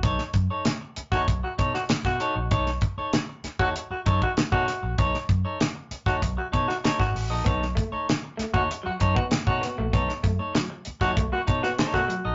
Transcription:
<<
  \new Staff \with { instrumentName = "Clean electric guitar" } { \time 4/4 \key b \mixolydian \tempo 4 = 97 <dis' a' cis''>16 r8 <dis' a' cis''>16 r8. <dis' a' cis''>16 r8 <dis' a' cis''>16 r8. <dis' a' cis''>16 r16 | <dis' a' cis''>16 r8 <dis' a' cis''>16 r8. <dis' a' cis''>16 r8 <dis' a' cis''>16 r8 <dis' a' cis''>16 r8 | <dis' a' cis''>16 r8 <dis' a' cis''>16 r8. <dis' a' cis''>16 r8 <dis' a' cis''>16 r16 <dis' a' cis''>16 r8 <dis' a' dis''>16 | <dis' a' cis''>16 r8 <dis' a' cis''>16 r8. <dis' a' cis''>16 r8 <dis' a' cis''>16 r8 <dis' a' cis''>16 r8 |
<dis' a' cis''>16 r8 <dis' a' cis''>16 r8. <dis' a' cis''>16 r8 <dis' a' cis''>16 r16 <dis' a' cis''>16 r8 <dis' a' dis''>16 | }
  \new Staff \with { instrumentName = "Tenor saxophone" } { \time 4/4 \key b \mixolydian r4. r16 fis'16 r16 fis'16 r16 fis'16 r16 fis'8. | r4. r16 fis'16 r16 fis'16 r16 fis'16 r16 fis'8. | r4. r16 fis'16 r16 fis'16 r16 fis'16 r16 fis'8. | r4. r16 fis'16 r16 fis'16 r16 fis'16 r16 fis'8. |
r4. r16 fis'16 r16 fis'16 r16 fis'16 r16 fis'8. | }
  \new Staff \with { instrumentName = "Clean electric guitar" } { \time 4/4 \key b \mixolydian r1 | r1 | r1 | b16 r16 a16 r8. a16 r8 fis16 r16 b16 r8 b16 a16 |
b16 r16 a16 r16 fis16 r8 fis16 a16 r8 b16 r16 a16 fis16 r16 | }
  \new Staff \with { instrumentName = "Fingered electric bass" } { \clef bass \time 4/4 \key b \mixolydian b,,16 r16 fis,16 r4 dis,16 b,,16 r16 b,16 r8 b,16 r16 ais,,16 | b,,8 r4 r16 dis,16 r8 fis,16 r8 b,16 r16 ais,,16 | b,,16 r16 fis,16 r4 dis,16 b,,16 r16 b,16 r8 gis,,16 a,,16 ais,,16 | b,,8 r4 r16 dis,16 r8 fis,16 r8 b,16 r16 ais,,16 |
b,,16 r16 fis,16 r4 dis,16 b,,16 r16 b,16 r8 b,16 r16 ais,,16 | }
  \new DrumStaff \with { instrumentName = "Drums" } \drummode { \time 4/4 <hh bd>16 sn16 <hh bd>8 <hh sn>8 hh16 <bd sn>16 <hh bd>8 <hh bd>16 sn16 <hh sn>16 <bd sn>16 hh8 | <hh bd>16 sn16 <hh bd>8 <hh sn>8 <hh sn>16 bd16 hh8 <hh bd>16 bd16 <hh sn>16 bd16 <hh sn>8 | <hh bd>16 sn16 <hh bd>8 <hh sn>8 hh16 <bd sn>16 <hh bd>8 <hh bd>16 sn16 <hh sn>16 <bd sn>16 hho8 | <hh bd>16 sn16 <hh bd>8 <hh sn>8 <hh sn>16 bd16 hh8 <hh bd>16 bd16 <hh sn>16 bd16 <hh sn>8 |
<hh bd>16 sn16 <hh bd>8 <hh sn>8 hh16 <bd sn>16 <hh bd>8 <hh bd>16 sn16 <hh sn>16 <bd sn>16 hh8 | }
>>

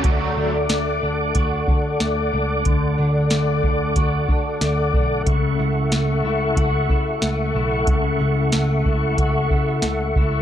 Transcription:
<<
  \new Staff \with { instrumentName = "Tonewheel organ" } { \time 4/4 \key d \major \tempo 4 = 92 << { <d'' d'''>1~ | <d'' d'''>1 | <e'' cis'''>1~ | <e'' cis'''>1 | } \\ { <a' fis''>1~ | <a' fis''>1~ | <a' fis''>1~ | <a' fis''>1 | } >> }
  \new Staff \with { instrumentName = "Clean electric guitar" } { \time 4/4 \key d \major r8 d'8 a8 d'8 fis'8 d'8 a8 d'8 | d8 d'8 a8 d'8 fis'8 d'8 a8 d'8 | cis8 e'8 a8 e'8 fis'8 e'8 a8 e'8 | cis8 e'8 a8 e'8 fis'8 e'8 a8 e'8 | }
  \new Staff \with { instrumentName = "Picked electric bass" } { \clef bass \time 4/4 \key d \major d,8 d,8 d,8 d,8 d,8 d8 d,8 cis,8 | d,8 d,8 d,8 d,8 d,8 d8 d,8 b,,8 | cis,8 cis,8 cis,8 cis,8 cis,8 cis8 cis,8 b,,8 | cis,8 cis,8 cis,8 cis,8 cis,8 cis8 cis,8 cis,8 | }
  \new DrumStaff \with { instrumentName = "Drums" } \drummode { \time 4/4 <hh bd>4 <hh sn>4 <hh bd>8 bd8 <hh sn>4 | <hh bd>4 <hh sn>8 bd8 <hh bd>8 bd8 <hh sn>8 bd8 | <hh bd>4 <hh sn>4 <hh bd>8 bd8 <hh sn>4 | <hh bd>4 <hh sn>8 bd8 <hh bd>8 bd8 <hh sn>8 bd8 | }
>>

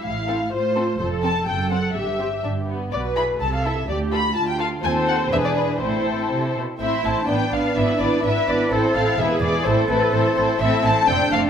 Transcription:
<<
  \new Staff \with { instrumentName = "Violin section" } { \time 2/4 \key f \lydian \tempo 4 = 126 f''4 c''4 | c''8 a''8 g''8 fis''8 | e''4 r4 | \key a \minor d''8 b''8 a''16 f''16 e''8 |
d''8 b''8 a''16 g''16 f''8 | gis''8 fis''8 e''16 d''16 b'8 | a'4. r8 | e''8 a''8 g''8 f''8 |
e''8 d''8 e''8 d''8 | c''8 f''8 e''8 d''8 | c''8 b'8 c''4 | e''8 a''8 g''8 f''8 | }
  \new Staff \with { instrumentName = "Violin section" } { \time 2/4 \key f \lydian r8 <c' a'>8 r8 <c' a'>8 | r8 <c' a'>8 r8 <c' a'>8 | r8 <c' g'>8 d'8 b8 | \key a \minor r8 <e' gis'>8 r8 <e' a'>8 |
r8 <f' a'>8 r8 <f' a'>8 | <bis a'>4 <d' gis'>4 | <c' e'>4. r8 | <e' c''>8 <e' c''>8 <d' b'>8 <d' b'>8 |
<e' b'>8 <e' b'>8 <e' b'>8 <e' b'>8 | <e' a'>8 <e' a'>8 <e' b'>8 <e' b'>8 | <e' a'>8 <e' a'>8 <e' a'>8 <e' a'>8 | <e' a'>8 <e' a'>8 <d' a'>8 <d' a'>8 | }
  \new Staff \with { instrumentName = "Viola section" } { \time 2/4 \key f \lydian e'4 f'4 | a'4 a'4 | g'4. r8 | \key a \minor b'4 a'4 |
g'4 f'4 | bis'4 b'4 | c''4. r8 | <a c'>8 <a c'>8 <b d'>8 <b d'>8 |
<b d'>8 <b d'>8 <b d'>8 <b d'>8 | c'8 c'8 <gis b>8 <gis b>8 | <a c'>8 <a c'>8 <a c'>8 <a c'>8 | <a c'>8 <a c'>8 <a c'>8 <a c'>8 | }
  \new Staff \with { instrumentName = "Cello section" } { \clef bass \time 2/4 \key f \lydian a,4 a,4 | f,4 fis,4 | g,4 g,4 | \key a \minor b,4 c4 |
d,4 d,4 | dis,4 e,4 | a,4 c8 b,8 | e'4 d'4~ |
d'4 b'4 | a'4 gis'4 | a'2 | c'4 d'4 | }
  \new Staff \with { instrumentName = "Double bass section" } { \clef bass \time 2/4 \key f \lydian a,,4 r4 | f,,4 fis,,4 | g,,4 g,,4 | \key a \minor b,,4 c,4 |
d,4 r4 | dis,4 e,,4 | a,,4 r4 | a,,8 a,,8 a,,8 a,,8 |
gis,,8 gis,,8 gis,,8 gis,,8 | a,,8 a,,8 e,,8 e,,8 | a,,8 a,,8 a,,8 a,,8 | a,,8 a,,8 f,,8 f,,8 | }
>>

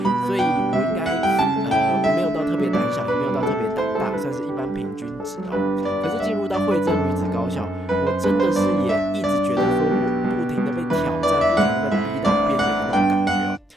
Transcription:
<<
  \new Staff \with { instrumentName = "Grand piano" } { \time 2/4 \key g \major \tempo 4 = 89 << { b''8 g''8 e''8 fis''16 g''16 | a''8 g''8 e''4 | d''8 b'8 a'8 c''16 a'16 | b'4 r4 |
b'8 d''16 fis''16 e''8 d''16 b'16 | a'4. b'16 c''16 | b'16 c''16 d''8 e''8 d''8 | g'2 |
b'8 d''16 e''16 fis''8 e''8 | d''8 fis''8 g''8 fis''8 | } \\ { r2 | r2 | r2 | r2 |
<d' g'>2 | <c' d'>2 | <b d'>2 | <b d'>2 |
<b d'>4 <a c'>4 | <c' d'>4 <b d'>4 | } >> }
  \new Staff \with { instrumentName = "Grand piano" } { \clef bass \time 2/4 \key g \major b,16 b16 d'16 g16 c16 a16 e'16 g16 | cis16 a16 e'16 g16 d16 a16 d'16 fis16 | b,16 b16 d'16 g16 c16 a16 e'16 g16 | d16 d'16 g'16 g16 d16 d'16 a'16 fis16 |
<g,, g,>8 g,8 g,8 g,8 | <fis,, fis,>8 fis,8 fis,8 fis,8 | <g,, g,>8 g,8 g,8 g,8 | <b,, b,>8 b,8 b,8 b,8 |
<e, e>8 e8 a,8 a,8 | <a,, a,>8 a,8 g,8 g,8 | }
>>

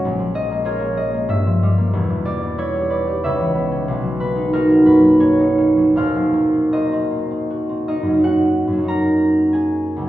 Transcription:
<<
  \new Staff \with { instrumentName = "Harp" } { \time 3/4 \key ees \minor \tempo 4 = 92 << { bes''8 ees''8 des''8 ees''8 fes''4~ | fes''8 d''8 des''8 d''8 fes''4 | r8 b'8 ais'8 b'8 des''4 | f''4 ees''4. ees''8 |
\key fis \major fis''4 ais''4 gis''4 | } \\ { <ais' des''>4 <aes' bes'>2 | r2 <ces'' des''>4~ | <ces'' des''>4 <dis' fis'>2 | <bes' c''>4 <bes' c''>4. ees'8 |
fis'4 ais'4 gis'4 | } >> }
  \new Staff \with { instrumentName = "Harp" } { \time 3/4 \key ees \minor << { <bes,, aes ais des' aes'>16 f16 aes16 bes16 f'16 bes16 aes16 bes16 g,16 f16 g16 bes16 | <e,, e,>16 e16 g16 b16 e'16 g'16 b'16 g'16 des,16 fes16 ces'16 des'16 | b,,16 fis16 ais16 dis'16 ais16 fis16 fis,16 fis16 ais16 dis'16 ais16 fis16 | <ees,, ees,>16 ges16 bes16 c'16 ges'16 c'16 bes16 c'16 ges'16 c'16 bes16 ges16~ |
\key fis \major ges2. | } \\ { r2. | r2. | r2. | r2. |
<fis, fis ais dis'>4 <fis, fis ais dis'>2 | } >> }
>>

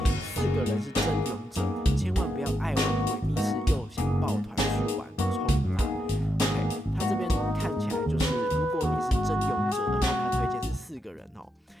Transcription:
<<
  \new Staff \with { instrumentName = "Trumpet" } { \time 6/8 \key gis \minor \tempo 4. = 66 r2. | r2. | r2. | r2. |
dis'4 ais'8 b'4 fis'8 | fis'4 gis'8 fis'4 r8 | }
  \new Staff \with { instrumentName = "Tine electric piano" } { \time 6/8 \key gis \minor r8 <ais b dis' gis'>8 r8 <ais b dis' gis'>8 r8 <ais b dis' gis'>8 | r8 <ais b dis' gis'>8 r8 <ais b dis' fis'>8 r8 <ais b dis' fis'>8 | r8 <ais b dis' gis'>8 r8 <ais b dis' gis'>8 r8 <ais b dis' fis'>8 | r8 <ais b dis' gis'>8 r8 <ais b dis' gis'>8 r8 <ais b dis' fis'>8 |
<ais b dis' fis'>16 r16 <ais b dis' gis'>16 r16 <ais b dis' gis'>4 r8 <ais b dis' gis'>16 r16 | <gis b cis' fis'>8. r8 <gis b cis' fis'>4 r8. | }
  \new Staff \with { instrumentName = "Fretless electric bass" } { \clef bass \time 6/8 \key gis \minor gis,,16 r16 fis,,8 gis,16 r16 gis,,8 r8 fis,16 r16 | cis,16 fis,16 r8 gis,,4~ gis,,16 gis,,16 gis,16 r16 | gis,,16 r16 fis,,8 gis,16 r16 gis,,8 r8 fis,16 r16 | cis,16 fis,16 r8 gis,,4~ gis,,16 gis,,16 gis,16 r16 |
gis,,8. gis,16 r16 dis,8 r16 dis,16 r16 dis,16 r16 | gis,,8. gis,16 r16 b,,8 r16 b,,16 r16 b,,16 r16 | }
  \new DrumStaff \with { instrumentName = "Drums" } \drummode { \time 6/8 <cymc hh bd>8 hh8 hh8 <hh sn>8 hh8 hh8 | <hh bd>8 <hh bd>8 hh8 <hh sn>8 hh8 hh8 | <hh bd>8 hh8 hh8 <hh sn>8 hh8 hh8 | <hh bd>8 <hh bd>8 hh8 <hh sn>8 hh8 hh8 |
<hh bd>8 hh8 hh8 <hh bd sn>8 hh8 hh8 | <hh bd>8 hh8 hh8 <hh bd sn>8 hh8 hh8 | }
>>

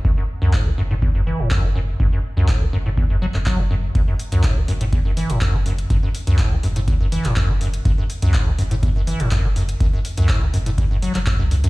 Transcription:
<<
  \new Staff \with { instrumentName = "Acid bass" } { \clef bass \time 4/4 \key fis \minor \tempo 4 = 123 fis,16 fis,16 r16 fis,16 a,16 fis16 fis,16 a,16 e,16 fis,16 e16 a,16 fis,16 fis16 fis,16 r16 | fis,16 fis,16 r16 fis,16 a,16 fis16 fis,16 a,16 e,16 fis,16 fis16 fis,16 fis16 fis,16 fis,16 r16 | fis,16 fis,16 r16 fis,16 a,16 fis16 fis,16 a,16 e,16 fis,16 e16 a,16 fis,16 fis16 fis,16 r16 | fis,16 fis,16 r16 fis,16 a,16 fis16 fis,16 a,16 e,16 fis,16 e16 a,16 fis,16 fis16 fis,16 r16 |
fis,16 fis,16 r16 fis,16 a,16 fis16 fis,16 a,16 e,16 fis,16 e16 a,16 fis,16 fis16 fis,16 r16 | fis,16 fis,16 r16 fis,16 a,16 fis16 fis,16 a,16 e,16 fis,16 fis16 fis16 fis,16 fis,16 fis,16 fis,16 | }
  \new Staff \with { instrumentName = "Sub bass" } { \clef bass \time 4/4 \key fis \minor fis,,16 r8 cis,8. fis,,8. fis,,16 r16 fis,,16 r16 fis,,8. | fis,,16 r8 cis,8. fis,,8. fis,,16 r16 fis,,16 r16 fis,,8. | fis,,16 r8 cis,8. fis,,8. fis,,16 r16 fis,,16 r16 fis,,8. | fis,,16 r8 cis,8. fis,,8. fis,,16 r16 fis,,16 r16 fis,,8. |
fis,,16 r8 cis,8. fis,,8. fis,,16 r16 fis,,16 r16 fis,,8. | fis,,16 r8 cis,8. fis,,8. fis,,16 r16 fis,,16 r16 cis,8. | }
  \new DrumStaff \with { instrumentName = "Drums" } \drummode { \time 4/4 bd4 <hc bd>4 bd4 <hc bd>4 | bd4 <hc bd>4 bd8. hc16 <hc bd>4 | <hh bd>8 hho16 hh16 <hc hh bd>8 hho16 hh16 <hh bd>8 hho16 hh16 <hc hh bd>8 hho16 hh16 | <hh bd>8 hho16 hh16 <hc hh bd>8 hho16 hh16 <hh bd>8 hho16 <hc hh>16 <hc hh bd>8 hho16 hh16 |
<hh bd>8 hho16 hh16 <hc hh bd>8 hho16 hh16 <hh bd>8 hho16 hh16 <hc hh bd>8 hho16 hh16 | <hh bd>8 hho16 hh16 <hc hh bd>8 hho16 hh16 <hh bd>8 hho16 <hc hh>16 <hc hh bd>8 hho16 hh16 | }
>>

